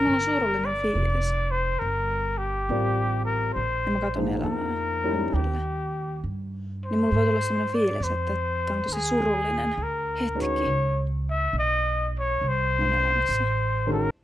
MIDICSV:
0, 0, Header, 1, 4, 480
1, 0, Start_track
1, 0, Tempo, 877193
1, 28, Time_signature, 4, 2, 24, 8
1, 1948, Tempo, 887574
1, 5308, Tempo, 875912
1, 7684, End_track
2, 0, Start_track
2, 0, Title_t, "Muted trumpet"
2, 0, Program_c, 0, 59
2, 0, Note_on_c, 0, 70, 86
2, 357, Note_on_c, 0, 74, 85
2, 365, Note_off_c, 0, 70, 0
2, 826, Note_on_c, 0, 72, 77
2, 835, Note_off_c, 0, 74, 0
2, 980, Note_on_c, 0, 70, 77
2, 989, Note_off_c, 0, 72, 0
2, 1301, Note_on_c, 0, 67, 76
2, 1309, Note_off_c, 0, 70, 0
2, 1777, Note_off_c, 0, 67, 0
2, 1781, Note_on_c, 0, 70, 72
2, 1931, Note_off_c, 0, 70, 0
2, 1934, Note_on_c, 0, 72, 79
2, 2299, Note_off_c, 0, 72, 0
2, 2421, Note_on_c, 0, 70, 79
2, 2910, Note_on_c, 0, 67, 61
2, 2918, Note_off_c, 0, 70, 0
2, 3391, Note_off_c, 0, 67, 0
2, 3729, Note_on_c, 0, 72, 80
2, 4211, Note_on_c, 0, 74, 69
2, 4219, Note_off_c, 0, 72, 0
2, 4369, Note_on_c, 0, 72, 76
2, 4377, Note_off_c, 0, 74, 0
2, 4852, Note_on_c, 0, 68, 76
2, 4860, Note_off_c, 0, 72, 0
2, 5339, Note_on_c, 0, 70, 71
2, 5348, Note_off_c, 0, 68, 0
2, 5646, Note_off_c, 0, 70, 0
2, 5660, Note_on_c, 0, 73, 80
2, 6016, Note_off_c, 0, 73, 0
2, 6144, Note_on_c, 0, 76, 82
2, 6279, Note_off_c, 0, 76, 0
2, 6304, Note_on_c, 0, 75, 91
2, 6588, Note_off_c, 0, 75, 0
2, 6632, Note_on_c, 0, 73, 78
2, 6792, Note_on_c, 0, 72, 88
2, 6800, Note_off_c, 0, 73, 0
2, 7566, Note_off_c, 0, 72, 0
2, 7587, Note_on_c, 0, 70, 83
2, 7684, Note_off_c, 0, 70, 0
2, 7684, End_track
3, 0, Start_track
3, 0, Title_t, "Grand piano"
3, 0, Program_c, 1, 0
3, 0, Control_c, 1, 64, 127
3, 36, Control_c, 1, 64, 0
3, 141, Control_c, 1, 64, 127
3, 1474, Note_on_c, 1, 55, 46
3, 1475, Note_on_c, 1, 60, 42
3, 1478, Note_on_c, 1, 65, 41
3, 1480, Note_on_c, 1, 70, 42
3, 1483, Note_on_c, 1, 74, 50
3, 1951, Note_off_c, 1, 55, 0
3, 1952, Note_off_c, 1, 60, 0
3, 1953, Note_off_c, 1, 65, 0
3, 1954, Note_off_c, 1, 70, 0
3, 1954, Control_c, 1, 64, 0
3, 1956, Note_off_c, 1, 74, 0
3, 2058, Control_c, 1, 64, 127
3, 2273, Note_on_c, 1, 53, 49
3, 2274, Note_on_c, 1, 63, 49
3, 2275, Note_on_c, 1, 68, 46
3, 2277, Note_on_c, 1, 58, 47
3, 2278, Note_on_c, 1, 72, 59
3, 2413, Note_off_c, 1, 53, 0
3, 2413, Note_off_c, 1, 63, 0
3, 2414, Note_off_c, 1, 68, 0
3, 2415, Note_off_c, 1, 58, 0
3, 2416, Note_off_c, 1, 72, 0
3, 2748, Note_on_c, 1, 55, 54
3, 2749, Note_on_c, 1, 61, 46
3, 2754, Note_on_c, 1, 63, 46
3, 2754, Note_on_c, 1, 64, 44
3, 2757, Note_on_c, 1, 70, 57
3, 2891, Note_off_c, 1, 55, 0
3, 2891, Note_off_c, 1, 61, 0
3, 2893, Note_off_c, 1, 64, 0
3, 2894, Note_off_c, 1, 63, 0
3, 2895, Note_off_c, 1, 70, 0
3, 2912, Control_c, 1, 64, 0
3, 3002, Control_c, 1, 64, 127
3, 3878, Control_c, 1, 64, 0
3, 3964, Control_c, 1, 64, 127
3, 5624, Note_on_c, 1, 56, 43
3, 5626, Note_on_c, 1, 63, 50
3, 5627, Note_on_c, 1, 66, 44
3, 5628, Note_on_c, 1, 61, 48
3, 5632, Note_on_c, 1, 71, 56
3, 5772, Note_off_c, 1, 56, 0
3, 5773, Note_off_c, 1, 63, 0
3, 5774, Note_off_c, 1, 61, 0
3, 5774, Note_off_c, 1, 66, 0
3, 5776, Note_off_c, 1, 71, 0
3, 5800, Control_c, 1, 64, 0
3, 5905, Control_c, 1, 64, 127
3, 6760, Control_c, 1, 64, 0
3, 6845, Control_c, 1, 64, 127
3, 7550, Note_on_c, 1, 61, 49
3, 7553, Note_on_c, 1, 51, 56
3, 7554, Note_on_c, 1, 56, 49
3, 7554, Note_on_c, 1, 66, 49
3, 7554, Note_on_c, 1, 70, 64
3, 7684, Note_off_c, 1, 51, 0
3, 7684, Note_off_c, 1, 56, 0
3, 7684, Note_off_c, 1, 61, 0
3, 7684, Note_off_c, 1, 66, 0
3, 7684, Note_off_c, 1, 70, 0
3, 7684, End_track
4, 0, Start_track
4, 0, Title_t, "Upright bass"
4, 0, Program_c, 2, 32
4, 36, Note_on_c, 2, 31, 68
4, 498, Note_off_c, 2, 31, 0
4, 521, Note_on_c, 2, 29, 70
4, 979, Note_off_c, 2, 29, 0
4, 994, Note_on_c, 2, 31, 68
4, 1455, Note_off_c, 2, 31, 0
4, 1472, Note_on_c, 2, 33, 71
4, 1936, Note_off_c, 2, 33, 0
4, 1948, Note_on_c, 2, 34, 64
4, 2411, Note_off_c, 2, 34, 0
4, 2420, Note_on_c, 2, 41, 74
4, 2888, Note_off_c, 2, 41, 0
4, 2906, Note_on_c, 2, 39, 65
4, 3374, Note_off_c, 2, 39, 0
4, 3395, Note_on_c, 2, 43, 65
4, 3861, Note_off_c, 2, 43, 0
4, 3872, Note_on_c, 2, 44, 63
4, 4337, Note_off_c, 2, 44, 0
4, 4351, Note_on_c, 2, 41, 75
4, 4816, Note_off_c, 2, 41, 0
4, 4827, Note_on_c, 2, 39, 66
4, 5292, Note_off_c, 2, 39, 0
4, 5309, Note_on_c, 2, 38, 72
4, 5777, Note_off_c, 2, 38, 0
4, 5793, Note_on_c, 2, 37, 65
4, 6260, Note_off_c, 2, 37, 0
4, 6272, Note_on_c, 2, 35, 71
4, 6738, Note_off_c, 2, 35, 0
4, 6756, Note_on_c, 2, 36, 64
4, 7216, Note_off_c, 2, 36, 0
4, 7234, Note_on_c, 2, 33, 70
4, 7684, Note_off_c, 2, 33, 0
4, 7684, End_track
0, 0, End_of_file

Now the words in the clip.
mulla on surullinen fiilis, ja mä katson elämää ympärille, niin mulla voi tulla sellainen fiilis, että tämä on tosi surullinen hetki mun elämässä.